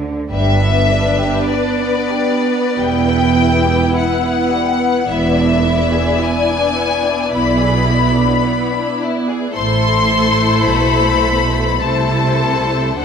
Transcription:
0.00 0.16 D2 medium
0.00 0.31 D3 medium
0.30 1.30 G1 medium
0.30 1.31 G2 medium
0.30 0.59 G3 medium
0.30 5.04 B3 medium
0.30 2.74 D4 medium
0.30 5.04 B4 medium
0.30 1.47 E5 medium
0.62 0.91 B3 medium
0.89 1.19 D4 soft
1.19 1.50 G4 soft
1.50 1.81 D4 medium
1.50 2.78 D5 medium
1.81 2.13 B3 medium
2.13 2.46 G3 medium
2.47 2.78 B3 medium
2.78 3.76 E1 medium
2.78 3.76 E2 medium
2.78 3.06 G3 medium
2.78 5.08 E4 medium
2.78 3.96 G5 medium
3.08 3.38 B3 soft
3.37 3.66 E4 soft
3.65 3.94 G4 soft
3.95 4.24 E4 medium
3.95 5.06 F#5 medium
4.24 4.52 B3 medium
4.52 4.80 G3 soft
4.80 5.07 B3 soft
5.08 6.02 E1 medium
5.08 6.02 E2 medium
5.08 5.34 B3 medium
5.08 9.53 B3 medium
5.08 9.53 E4 medium
5.08 9.53 D5 medium
5.08 6.21 E5 medium
5.38 5.65 D4 medium
5.67 5.94 E4 soft
5.94 6.21 G#4 soft
6.21 6.50 E4 medium
6.21 7.33 G#5 medium
6.51 6.78 D4 medium
6.78 7.05 B3 soft
7.04 7.32 D4 medium
7.33 8.27 B1 medium
7.33 8.27 B2 medium
7.33 7.59 E4 medium
7.33 8.98 B5 medium
7.61 7.89 G#4 soft
7.89 8.17 E4 medium
8.18 8.46 D4 medium
8.46 8.74 B3 medium
8.74 9.02 D4 medium
9.02 9.29 E4 medium
9.30 9.57 G#4 soft
9.56 10.65 A1 medium
9.56 10.64 A2 medium
9.56 11.79 A3 medium
9.56 11.79 E4 medium
9.56 11.80 A4 medium
9.56 11.80 C5 medium
9.56 10.64 C6 medium
10.67 11.83 B1 medium
10.67 11.83 B2 medium
10.67 11.83 B5 medium
11.81 13.00 C2 medium
11.81 13.01 C3 medium
11.81 12.99 A3 medium
11.81 12.99 E4 medium
11.81 12.98 A4 medium
11.81 12.98 C5 medium
11.81 13.00 A5 medium
13.00 13.04 D2 soft
13.00 13.04 D4 soft
13.00 13.04 A4 soft
13.00 13.04 C5 medium
13.00 13.04 F#5 medium

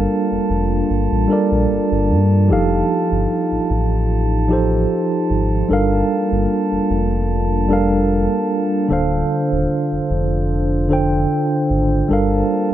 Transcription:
0.00 0.52 G3 medium
0.00 2.47 G3 medium
0.00 2.47 A#3 medium
0.00 0.52 D4 medium
0.00 2.46 D4 medium
0.00 8.86 F4 medium
0.00 0.53 A4 medium
0.00 0.54 A#4 medium
0.00 0.54 F5 loud
0.00 5.66 A5 medium
0.31 0.39 F1 medium
0.50 0.82 F1 loud
0.90 1.07 G1 loud
1.11 1.26 A1 medium
1.28 2.22 G3 medium
1.28 2.22 D4 medium
1.28 2.23 A4 medium
1.28 2.24 A#4 medium
1.33 2.24 D5 medium
1.51 1.66 A#1 medium
1.70 1.78 G1 soft
1.91 2.11 G1 medium
2.10 2.51 G2 medium
2.48 2.83 F1 loud
2.48 3.72 F3 medium
2.48 3.72 D#4 medium
2.48 5.67 D#4 medium
2.48 3.73 G4 medium
2.48 3.74 A4 medium
2.53 3.74 F5 loud
3.11 3.26 G1 loud
3.51 3.59 A1 soft
3.70 4.86 A1 medium
4.48 5.42 F3 medium
4.48 5.42 D#4 medium
4.48 5.43 G4 medium
4.48 5.44 A4 medium
4.53 5.44 C5 loud
5.30 5.63 G#1 medium
5.68 6.03 G1 loud
5.68 6.92 G3 medium
5.68 8.87 G3 medium
5.68 8.87 A#3 medium
5.68 6.93 D4 medium
5.68 12.06 D4 medium
5.68 6.93 A4 medium
5.68 6.94 A#4 medium
5.68 8.86 A5 medium
5.73 6.94 F5 loud
6.31 6.47 G1 loud
6.72 6.79 F1 soft
6.90 8.27 F1 loud
7.68 8.62 G3 medium
7.68 8.63 D4 medium
7.68 8.63 A4 medium
7.68 8.64 A#4 medium
7.73 8.64 F5 loud
8.88 9.23 D1 loud
8.88 10.12 D3 medium
8.88 10.12 D4 medium
8.88 12.73 F4 medium
8.88 10.13 A4 medium
8.88 12.07 C5 medium
8.88 10.14 C5 medium
8.93 10.14 F5 loud
9.52 9.67 D#1 medium
9.92 9.99 F1 soft
10.10 11.26 F1 loud
10.88 11.82 D3 medium
10.88 11.83 D4 medium
10.88 11.83 A4 medium
10.88 11.84 C5 medium
10.93 11.84 G5 loud
11.70 12.03 G#1 loud
12.08 12.43 G1 loud
12.08 12.73 G3 medium
12.08 12.73 A#3 medium
12.08 12.73 D4 medium
12.08 12.73 A4 medium
12.08 12.73 A#4 medium
12.08 12.73 A5 medium
12.13 12.73 F5 medium

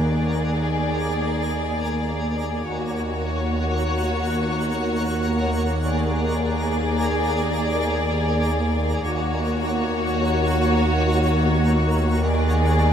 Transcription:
0.00 2.65 D#2 soft
0.00 2.66 D#2 soft
0.00 2.66 D#2 medium
0.00 2.65 A#3 soft
0.00 2.65 G#4 soft
0.00 2.65 A#4 soft
0.00 2.65 D5 soft
0.00 2.69 D5 soft
0.00 2.69 G#5 soft
2.69 9.05 D#2 soft
2.69 9.05 D#2 medium
2.69 9.05 D#2 soft
2.69 9.05 A#3 soft
2.69 5.85 F#4 soft
2.69 9.05 A#4 soft
2.69 5.85 C#5 soft
2.69 5.90 C#5 soft
2.69 5.89 F#5 soft
5.87 9.05 G#4 soft
5.87 9.04 D5 soft
5.87 9.10 D5 soft
5.87 9.10 G#5 soft
9.07 12.93 D#2 soft
9.07 12.93 D#2 medium
9.07 12.93 A#3 soft
9.07 12.25 F#4 soft
9.07 12.93 A#4 soft
9.07 12.24 C#5 soft
9.07 12.29 C#5 soft
9.07 12.29 F#5 soft
12.28 12.93 G#4 medium
12.28 12.93 D5 medium
12.28 12.93 G#5 medium

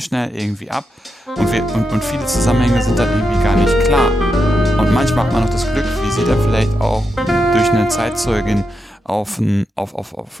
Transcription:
0.40 closed hi-hat soft
0.72 closed hi-hat soft
1.05 closed hi-hat soft
1.27 1.36 C4 medium
1.36 2.31 F1 medium
1.36 1.55 F3 soft
1.36 1.56 A#3 soft
1.36 1.56 D#4 soft
1.36 1.71 F4 medium
1.36 1.56 G#4 medium
1.36 open hi-hat soft
1.68 2.04 D#4 medium
1.68 closed hi-hat soft
1.89 open hi-hat soft
2.01 2.23 D4 medium
2.01 open hi-hat soft
2.22 2.88 C4 medium
2.33 3.18 G#1 medium
2.33 2.53 F3 soft
2.33 2.54 A#3 soft
2.33 2.54 D#4 soft
2.33 2.54 G#4 soft
2.33 open hi-hat soft
2.67 closed hi-hat soft
2.87 2.99 F3 medium
2.87 2.99 A#3 soft
2.87 2.99 D#4 medium
2.87 3.00 G#4 medium
2.87 open hi-hat soft
2.98 3.23 D#4 medium
2.98 open hi-hat soft
3.21 3.33 G1 medium
3.21 3.66 F4 medium
3.34 4.29 F1 medium
3.34 open hi-hat soft
3.53 3.65 F3 medium
3.53 3.65 A#3 medium
3.53 3.65 D#4 medium
3.53 3.65 G#4 medium
3.53 snare soft
3.66 3.97 A#4 loud
3.66 closed hi-hat soft
3.97 4.18 F#3 soft
3.97 4.18 B3 soft
3.97 4.19 E4 soft
3.97 4.07 G#4 medium
3.97 4.19 A4 soft
3.97 open hi-hat soft
4.19 4.48 F3 soft
4.19 4.48 A#3 soft
4.19 4.49 D#4 soft
4.19 4.32 G4 medium
4.19 4.49 G#4 soft
4.33 4.94 G#1 medium
4.33 4.51 F#3 soft
4.33 4.52 B3 soft
4.33 5.22 D#4 medium
4.33 4.52 E4 soft
4.33 4.52 A4 medium
4.33 open hi-hat soft
4.53 4.82 F3 medium
4.53 4.82 A#3 medium
4.53 4.83 D#4 soft
4.53 4.83 G#4 medium
4.65 closed hi-hat soft
4.86 4.97 F3 soft
4.86 4.97 A#3 soft
4.86 4.97 D#4 soft
4.86 4.97 G#4 medium
4.86 open hi-hat soft
4.98 5.29 E1 medium
4.98 open hi-hat soft
5.20 5.30 C4 medium
5.29 6.04 F1 medium
5.29 5.66 F4 medium
5.29 open hi-hat soft
5.63 5.98 D#4 medium
5.63 closed hi-hat soft
5.75 snare soft
5.84 snare soft
5.84 open hi-hat soft
5.96 6.19 G4 medium
5.96 open hi-hat soft
6.09 6.18 A#1 medium
6.17 6.28 C2 medium
6.17 6.59 F3 soft
6.17 6.59 A#3 medium
6.17 6.60 D#4 soft
6.17 6.62 G#4 medium
6.17 6.60 G#4 medium
6.17 snare soft
6.28 7.11 G#1 medium
6.28 6.48 G#3 soft
6.28 6.48 D4 soft
6.28 6.49 G4 soft
6.28 6.49 C5 medium
6.28 open hi-hat soft
6.61 closed hi-hat soft
6.82 open hi-hat soft
6.94 open hi-hat soft
7.16 7.22 C4 medium
7.16 muted upright bass stroke soft
7.26 8.21 F1 medium
7.26 7.93 F4 loud
7.26 open hi-hat soft
7.59 closed hi-hat soft
7.91 8.15 D#4 medium
7.91 open hi-hat soft
8.14 9.11 F4 medium
8.24 9.18 F1 medium
8.24 open hi-hat soft
8.45 8.56 G3 medium
8.45 8.56 C4 medium
8.45 8.57 F4 soft
8.45 8.57 A#4 medium
8.56 closed hi-hat soft
8.68 snare soft
8.78 snare soft
8.78 open hi-hat soft
8.89 9.22 F3 soft
8.89 9.22 A#3 soft
8.89 9.22 D#4 soft
8.89 9.23 A#4 medium
8.89 high tom soft
9.00 snare soft
9.11 snare medium

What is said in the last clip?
schnell irgendwie ab und wir, und, und viele Zusammenhänge sind dann irgendwie gar nicht klar. Und manchmal hat man noch das Glück, wie sie dann vielleicht auch durch eine Zeitzeugin auf, ein, auf, auf, auf